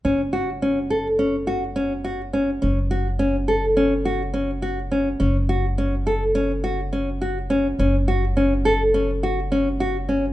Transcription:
<<
  \new Staff \with { instrumentName = "Nylon-string guitar" } { \time 9/8 \key fis \minor \tempo 4. = 70 cis'8 fis'8 cis'8 a'8 cis'8 fis'8 cis'8 fis'8 cis'8 | cis'8 fis'8 cis'8 a'8 cis'8 fis'8 cis'8 fis'8 cis'8 | cis'8 fis'8 cis'8 a'8 cis'8 fis'8 cis'8 fis'8 cis'8 | cis'8 fis'8 cis'8 a'8 cis'8 fis'8 cis'8 fis'8 cis'8 | }
  \new Staff \with { instrumentName = "Upright bass" } { \clef bass \time 9/8 \key fis \minor fis,,1~ fis,,8 | fis,,1~ fis,,8 | fis,,1~ fis,,8 | fis,,1~ fis,,8 | }
>>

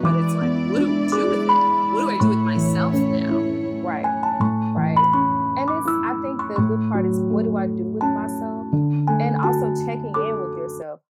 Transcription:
<<
  \new Staff \with { instrumentName = "Music box" } { \time 3/4 \key a \major \tempo 4 = 83 d'''4. d'''8 b''4 | cis'''2 r8 gis''16 a''16 | cis'''8. b''16 cis'''8. d'''16 e'''8. cis'''16 | cis'''2 a''8. r16 |
r8 gis''8 a''4 d'''4 | }
  \new Staff \with { instrumentName = "String section" } { \time 3/4 \key a \major << { <gis d''>2. | <a cis''>2. | r2. | r2. |
r2. | } \\ { e'2.~ | e'2. | r2. | r2. |
r2. | } >> }
  \new Staff \with { instrumentName = "Felt piano" } { \time 3/4 \key a \major e8 b8 d'8 gis'4. | a,8 e8 cis'8 e'4. | a,8 e8 cis'4 e'4 | a,8 fis8 a4 cis'4 |
d8 a8 fis'4 a'4 | }
>>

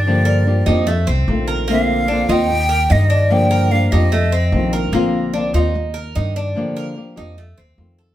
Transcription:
<<
  \new Staff \with { instrumentName = "Flute" } { \time 4/4 \key bes \major \tempo 4 = 147 d''4. r2 r8 | f''4. g''4. ees''4 | g''4 f''8 ees''2 r8 | r1 |
r1 | }
  \new Staff \with { instrumentName = "Cuban tres" } { \time 4/4 \key bes \major d'8 bes'4 ees'8 a8 c'4 bes'8 | bes4 d'8 ees'4 bes'8 ees'8 d'8~ | d'8 bes'4 ees'8 a8 c'4 bes'8 | bes4 d'8 ees'4 bes'8 ees'8 d'8~ |
d'8 bes'4 ees'8 a8 c'4 a'8 | }
  \new Staff \with { instrumentName = "Nylon-string guitar" } { \time 4/4 \key bes \major <d f bes d' g'>4 <f bes d' g'>8 <f bes d' g'>8 r4 <ees a c' f'>4 | <d bes c' f'>4 <d bes c' f'>8 <bes c' f'>8 r4 <ees g g'>4 | <d f bes d' g'>4 <f bes d' g'>8 <f bes d' g'>8 r4 <ees a c' f'>4 | <d bes c' f'>4 <d bes c' f'>8 <bes c' f'>8 r4 <ees g d' g'>4 |
<d f bes d' g'>4 <f bes d' g'>8 <f bes d' g'>8 r4 <ees a c' f'>4 | }
  \new Staff \with { instrumentName = "Upright bass" } { \clef bass \time 4/4 \key bes \major g,4. f,4 c,8 bes,,4~ | bes,,4. ees,4. g,4~ | g,4. f,4. bes,,4 | bes,,4. ees,4. g,4 |
r4. f,4 ees,8 f,4 | }
>>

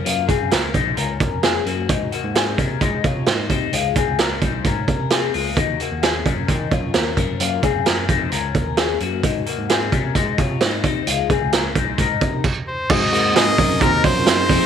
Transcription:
<<
  \new Staff \with { instrumentName = "Trumpet" } { \time 4/4 \key aes \mixolydian \tempo 4 = 131 r1 | r1 | r1 | r1 |
r1 | r1 | r2. r8 c''8 | ees''4 ees''4 bes'8 c''4. | }
  \new Staff \with { instrumentName = "Clean electric guitar" } { \time 4/4 \key aes \mixolydian <bes f'>8 <c' aes'>8 <des' bes'>8 <ees' c''>8 <des' bes'>4 <des' aes'>8 <bes ges'>8 | <ges ees'>8 <bes ges'>8 <c' aes'>8 <des' bes'>8 <ees' c''>8 <f' des''>8 <ees' c''>8 <ees' c''>8 | <aes f'>8 <c' aes'>8 <des' bes'>8 <ees' c''>8 <des' bes'>4 <c' aes'>8 <aes f'>8 | <ges ees'>8 <bes ges'>8 <des' aes'>8 <des' bes'>8 <ees' c''>8 <f' des''>8 <des' bes'>8 <des' bes'>8 |
<bes f'>8 <c' aes'>8 <des' bes'>8 <ees' c''>8 <des' bes'>4 <des' aes'>8 <bes ges'>8 | <ges ees'>8 <bes ges'>8 <c' aes'>8 <des' bes'>8 <ees' c''>8 <f' des''>8 <ees' c''>8 <ees' c''>8 | <aes f'>8 <c' aes'>8 <des' bes'>8 <ees' c''>8 <ees' bes'>4 r4 | <ges ees'>8 <bes ges'>8 <c' aes'>8 <des' bes'>8 <ees' c''>8 <f' des''>8 <ees' c''>8 <ees' c''>8 | }
  \new Staff \with { instrumentName = "Reed electric piano" } { \time 4/4 \key aes \mixolydian r1 | r1 | r1 | r1 |
r1 | r1 | r1 | <c' ees' ges' aes'>4 <c' ees' ges' bes'>8 <c' ees' ges' bes'>8 <c' ees' ges' bes'>4 <c' ees' ges' aes'>8 <c' ees' f' aes'>8 | }
  \new Staff \with { instrumentName = "Tine electric piano" } { \clef bass \time 4/4 \key aes \mixolydian ges,8 r16 ges,16 des,8 bes,,8 des,8 f,4 ges,8 | aes,8 r16 aes,8. c8 aes8 c8 aes,8 c8 | des,8 r16 des,8. c,8 aes,8 c4 des,8 | ees,8 r16 ees,8. ges,8 ees8 ges,8 ees,8 ges,8 |
ges,8 r16 ges,8. f,8 des,8 ees,4 ges,8 | aes,8 r16 aes,8. c8 aes8 c8 aes,8 c8 | des,8 r16 des,8. c,8 aes,8 c8 r4 | aes,8 aes,4 ges,8 ees,8 ges,4 f,8 | }
  \new DrumStaff \with { instrumentName = "Drums" } \drummode { \time 4/4 hh8 <hh bd>8 <hh sn>8 <hh bd>8 hh8 <hh bd>8 <hh sn>8 hh8 | <hh bd>8 hh8 <hh sn>8 <hh bd>8 <hh bd>8 <hh bd>8 <hh sn>8 <hh bd>8 | hh8 <hh bd>8 <hh sn>8 <hh bd>8 <hh bd>8 <hh bd>8 <hh sn>8 hho8 | <hh bd>8 hh8 <hh sn>8 <hh bd>8 <hh bd>8 <hh bd>8 <hh sn>8 <hh bd>8 |
hh8 <hh bd>8 <hh sn>8 <hh bd>8 hh8 <hh bd>8 <hh sn>8 hh8 | <hh bd>8 hh8 <hh sn>8 <hh bd>8 <hh bd>8 <hh bd>8 <hh sn>8 <hh bd>8 | hh8 <hh bd>8 <hh sn>8 <hh bd>8 <hh bd>8 <hh bd>8 <cymc bd>4 | <cymc bd>8 <hho hhp>8 <hho hhp sn>8 <hho hhp bd>8 <hho hhp bd>8 <hho hhp bd>8 <hho hhp sn>8 <hho hhp bd>8 | }
>>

